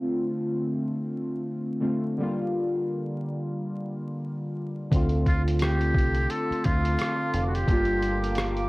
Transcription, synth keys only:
0.00 1.77 D3 medium
0.00 1.78 A3 medium
0.00 1.79 C4 medium
0.00 1.79 F4 medium
1.81 2.15 D3 medium
1.81 2.16 A3 soft
1.81 2.16 C4 soft
1.81 2.17 F4 soft
2.18 4.89 D3 medium
2.18 4.89 G3 medium
2.18 4.90 A#3 medium
2.23 4.91 F4 medium
4.91 7.63 D3 medium
4.91 7.64 A3 medium
4.91 7.65 C4 medium
4.96 7.66 F4 medium
7.66 8.69 D3 medium
7.66 8.69 G3 medium
7.66 8.69 A#3 medium
7.72 8.69 F4 medium

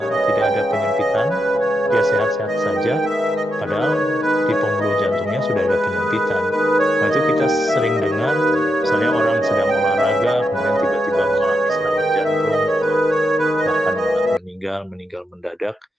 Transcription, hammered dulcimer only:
0.00 0.42 C#3 medium
0.10 0.46 E3 medium
0.10 0.70 G#3 medium
0.10 0.35 C#4 medium
0.10 0.35 E4 medium
0.44 0.96 C#3 medium
0.70 1.05 E3 medium
0.70 1.26 G#3 medium
0.70 0.94 C#4 medium
0.70 0.94 E4 medium
0.98 1.54 C#3 medium
1.26 1.63 E3 medium
1.26 1.85 G#3 medium
1.26 1.51 C#4 medium
1.26 1.51 E4 medium
1.55 2.21 C#3 medium
1.84 2.21 E3 medium
1.84 2.14 G#3 medium
1.84 2.09 C#4 medium
1.84 2.10 E4 medium
2.15 2.45 G#3 medium
2.45 2.73 D#3 medium
2.45 2.79 G#3 medium
2.45 2.69 B3 soft
2.45 2.69 D#4 medium
2.74 3.01 D#3 medium
3.02 3.60 D#3 medium
3.02 3.32 G#3 medium
3.02 3.26 B3 soft
3.02 3.27 D#4 medium
3.33 3.61 G#3 medium
3.61 3.91 D#3 medium
3.61 3.96 G#3 medium
3.61 3.85 B3 medium
3.61 3.85 D#4 medium
3.92 4.19 D#3 medium
4.20 4.54 D#3 medium
4.20 4.54 G#3 medium
4.20 4.44 B3 medium
4.20 4.44 D#4 medium
4.51 4.77 E3 medium
4.79 5.12 E3 medium
4.79 5.36 G#3 medium
4.79 5.02 B3 medium
4.79 5.01 E4 medium
5.11 5.70 B2 medium
5.37 5.70 E3 medium
5.37 5.65 G#3 medium
5.37 5.60 B3 medium
5.37 5.60 E4 medium
5.66 5.94 G#3 medium
5.95 6.24 D#3 medium
5.95 6.27 G#3 medium
5.95 6.18 B3 medium
5.95 6.18 D#4 medium
6.25 6.51 D#3 medium
6.52 6.81 D#3 medium
6.52 6.85 G#3 medium
6.52 6.75 B3 medium
6.52 6.75 D#4 medium
6.82 7.08 D#3 medium
7.09 7.43 D#3 medium
7.09 7.67 G3 medium
7.09 7.32 A#3 medium
7.09 7.32 D#4 medium
7.40 7.71 A#2 medium
7.67 7.96 D#3 medium
7.67 8.00 G3 medium
7.67 7.90 A#3 medium
7.67 7.90 D#4 medium
7.97 8.24 D#3 medium
8.25 8.58 D#3 medium
8.25 8.81 G3 medium
8.25 8.47 A#3 medium
8.25 8.48 D#4 medium
8.57 8.86 A#2 medium
8.82 9.15 D#3 medium
8.82 9.15 G3 medium
8.82 9.05 A#3 medium
8.82 9.05 D#4 medium
9.12 9.70 C#3 medium
9.42 9.72 E3 medium
9.42 9.98 G#3 soft
9.42 9.63 C#4 medium
9.42 9.64 E4 medium
9.71 10.26 C#3 medium
9.99 10.30 E3 medium
9.99 10.57 G#3 medium
9.99 10.20 C#4 medium
9.99 10.21 E4 medium
10.28 10.86 C#3 medium
10.57 10.87 E3 medium
10.57 11.12 G#3 medium
10.57 10.78 C#4 medium
10.57 10.78 E4 medium
10.87 11.44 C#3 medium
11.13 11.44 E3 medium
11.13 11.42 G#3 medium
11.13 11.34 C#4 medium
11.13 11.35 E4 medium
11.43 11.68 G#3 medium
11.69 11.97 D#3 medium
11.69 12.01 G#3 medium
11.69 11.91 B3 medium
11.69 11.92 D#4 medium
11.98 12.25 D#3 medium
12.26 12.80 D#3 medium
12.26 12.52 G#3 medium
12.26 12.48 B3 soft
12.26 12.48 D#4 medium
12.53 12.80 G#3 medium
12.81 13.10 D#3 medium
12.81 13.15 G#3 medium
12.81 13.04 B3 medium
12.81 13.05 D#4 medium
13.11 13.37 D#3 medium
13.39 13.72 D#3 medium
13.39 13.72 G#3 medium
13.39 13.61 B3 medium
13.39 13.62 D#4 medium
13.68 13.94 E3 medium
13.95 14.29 E3 medium
13.95 14.37 G#3 medium
13.95 14.18 B3 medium
13.95 14.18 E4 medium
14.24 14.37 B2 medium

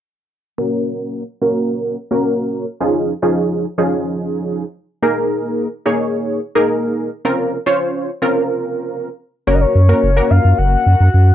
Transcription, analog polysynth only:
0.58 1.23 A#3 medium
0.58 1.23 C#4 medium
0.58 1.23 F#4 medium
0.58 1.23 A#4 medium
1.42 1.96 A#3 medium
1.42 1.96 C#4 medium
1.42 1.96 F#4 medium
1.42 1.96 A#4 medium
2.11 2.65 A#3 medium
2.11 2.65 C#4 medium
2.11 2.65 F#4 medium
2.11 2.65 A#4 loud
2.80 3.13 F3 medium
2.80 3.13 C#4 medium
2.80 3.13 D#4 medium
2.80 3.13 F4 medium
2.80 3.13 G#4 medium
3.22 3.65 F3 medium
3.22 3.66 C#4 medium
3.22 3.66 D#4 medium
3.22 3.66 F4 medium
3.22 3.66 G#4 medium
3.78 4.64 F3 medium
3.78 4.64 C#4 medium
3.78 4.64 D#4 medium
3.78 4.64 F4 medium
3.78 4.64 G#4 medium
5.03 5.68 A#3 medium
5.03 5.68 D#4 medium
5.03 5.68 G#4 medium
5.03 5.68 A#4 medium
5.86 6.40 A#3 medium
5.86 6.40 D#4 medium
5.86 6.40 G#4 medium
5.86 6.40 C#5 medium
6.55 7.10 A#3 medium
6.55 7.10 D#4 medium
6.55 7.10 G#4 medium
6.55 7.10 A#4 medium
7.25 7.57 C4 medium
7.25 7.58 C#4 medium
7.25 7.58 F4 medium
7.25 7.58 A#4 medium
7.66 8.10 C#4 medium
7.66 8.10 F4 medium
7.66 8.10 C5 medium
7.66 8.10 C#5 medium
8.22 9.09 C4 medium
8.22 9.09 C#4 medium
8.22 9.09 F4 medium
8.22 9.09 A#4 medium
9.47 9.80 A#3 medium
9.47 9.80 C#4 medium
9.47 9.80 F#4 medium
9.47 9.80 A#4 medium
9.89 10.10 A#3 medium
9.89 10.10 C#4 medium
9.89 10.11 F#4 medium
9.89 10.11 A#4 medium
10.16 11.03 A#3 medium
10.16 11.03 C#4 medium
10.16 11.03 F#4 medium
10.16 11.03 A#4 medium

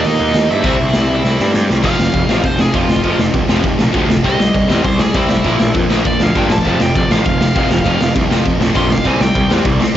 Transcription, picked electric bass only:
0.05 0.18 D#2 medium
0.20 0.33 D#2 medium
0.34 0.48 D#2 loud
0.51 0.63 G2 medium
0.64 0.78 C2 loud
0.80 0.93 C2 medium
0.95 1.22 C2 medium
1.24 1.38 C2 medium
1.40 1.54 G2 medium
1.55 1.69 G2 loud
1.71 1.83 C2 medium
1.84 1.93 F1 medium
2.00 2.09 F1 medium
2.14 2.24 F1 medium
2.29 2.39 A1 medium
2.44 2.63 F1 medium
2.74 2.84 F1 medium
2.89 2.99 F1 medium
3.04 3.14 F1 medium
3.19 3.29 F1 medium
3.34 3.44 C2 medium
3.50 3.59 F1 medium
3.64 3.73 F1 medium
3.79 3.89 A#1 medium
3.94 4.13 D2 medium
4.24 4.34 C2 medium
4.40 4.49 C2 medium
4.55 4.64 C2 medium
4.70 4.80 E2 medium
4.84 5.04 C2 medium
5.15 5.24 C2 medium
5.29 5.39 C2 medium
5.45 5.54 A#1 medium
5.61 5.70 A#1 medium
5.75 5.85 F2 medium
5.91 6.00 A#1 medium
6.05 6.15 A#1 medium
6.21 6.30 D2 medium
6.35 6.54 G2 medium
6.65 6.75 F1 medium
6.82 6.91 F1 medium
6.95 7.05 F1 medium
7.11 7.20 A1 medium
7.26 7.45 F1 loud
7.56 7.65 F1 medium
7.70 7.79 F1 medium
7.86 7.95 F1 loud
8.01 8.10 F1 medium
8.16 8.25 C2 medium
8.30 8.40 F1 medium
8.46 8.55 F1 medium
8.60 8.70 A#1 medium
8.75 8.94 A#1 medium
9.05 9.15 C2 loud
9.20 9.29 C2 medium
9.35 9.45 C2 medium
9.50 9.60 E2 medium
9.65 9.84 C2 medium

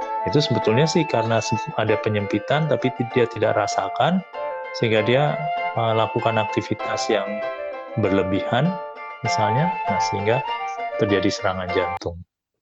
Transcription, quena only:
0.04 0.18 C#5 medium
0.20 0.33 E5 medium
0.36 0.82 E5 medium
0.81 0.97 G5 medium
0.96 1.26 A5 medium
1.29 1.70 A5 medium
1.90 2.03 D5 medium
2.05 2.18 C5 medium
2.21 2.68 C5 medium
2.66 2.80 D5 medium
2.83 2.89 F5 medium
2.98 3.11 G5 medium
3.14 3.20 A5 medium
3.43 4.00 F5 medium
4.35 4.52 D5 medium
4.51 4.65 C5 medium
4.68 4.95 C5 medium
4.98 5.11 D5 medium
5.13 5.26 F5 medium
5.29 5.70 F5 medium
5.75 5.88 G5 medium
5.91 6.18 A5 medium
6.21 6.62 A5 medium
6.82 6.90 E5 medium
6.82 6.86 G5 medium
6.89 6.95 G5 medium
6.97 7.12 G5 medium
7.11 7.56 E5 medium
7.57 7.73 D5 medium
7.72 7.87 C5 medium
7.89 8.91 D5 medium
9.24 9.41 F5 medium
9.39 9.70 G5 medium
9.69 9.84 A5 medium
9.85 9.91 F5 medium
9.97 10.27 G5 medium
10.29 10.43 A5 loud
10.43 10.58 A#5 medium
10.59 10.74 G5 medium
10.76 10.90 F5 medium
10.91 11.33 D5 medium
11.67 11.73 F5 medium
11.82 11.97 G5 medium

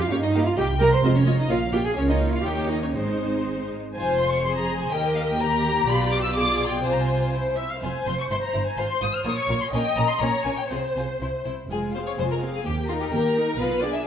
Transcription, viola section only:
0.11 0.19 A#3 medium
0.11 0.19 G4 medium
0.35 0.43 A#3 medium
0.35 0.43 G4 medium
0.57 0.66 G3 medium
0.57 0.65 G4 medium
0.80 0.88 G3 medium
0.80 0.89 G4 medium
1.04 1.12 G#3 medium
1.04 1.12 F4 medium
1.26 1.34 G#3 medium
1.26 1.35 F4 medium
1.50 1.58 A#3 medium
1.50 1.58 F4 medium
1.73 1.81 A#3 soft
1.73 1.81 F4 medium
1.97 2.42 A#3 medium
1.97 2.42 F4 medium
2.45 2.94 A#3 soft
2.45 2.94 D#4 medium
2.95 3.73 G#3 soft
2.95 3.73 D#4 soft
3.95 4.40 C5 medium
4.45 4.92 G#4 medium
4.93 5.39 A#4 medium
5.41 6.34 G4 medium
6.37 6.85 G#4 medium
6.84 7.27 C5 medium
7.33 7.56 C5 soft
7.58 7.70 E5 soft
7.70 7.82 F5 soft
7.82 8.74 C5 medium
8.78 9.24 C5 medium
9.26 9.72 C#5 medium
9.73 10.20 D#5 medium
10.21 10.71 C#5 medium
10.70 11.46 C5 soft
11.70 11.93 G#3 soft
11.70 11.93 F4 soft
11.95 12.19 C4 soft
11.95 12.19 G#4 soft
12.20 12.43 G#3 soft
12.20 12.43 F4 soft
12.43 12.66 C4 soft
12.43 12.67 G#4 soft
12.66 12.88 A#3 soft
12.66 12.88 G4 soft
12.90 13.13 D#4 soft
12.90 13.13 A#4 soft
13.14 13.37 A#3 soft
13.14 13.36 G4 soft
13.36 13.60 D#4 soft
13.36 13.59 A#4 soft
13.60 13.82 B3 soft
13.60 13.82 F4 soft
13.83 14.06 D4 soft
13.83 14.06 G#4 soft

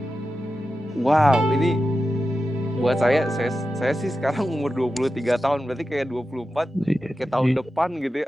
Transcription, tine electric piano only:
0.00 1.16 A2 medium
0.00 1.24 E3 soft
0.00 1.30 G3 soft
0.00 1.29 B3 soft
0.00 1.31 C4 soft
0.00 1.30 D4 soft
0.00 1.31 G4 medium
0.00 1.32 A4 soft
1.18 5.07 A2 medium
1.25 5.14 E3 soft
1.31 5.20 B3 medium
1.37 5.26 C4 soft
1.43 5.33 G4 medium
2.78 6.63 B4 soft
2.85 6.71 D5 soft
2.93 6.79 G5 soft
3.03 6.88 B5 soft
3.13 6.98 D6 soft
3.23 7.08 G6 soft

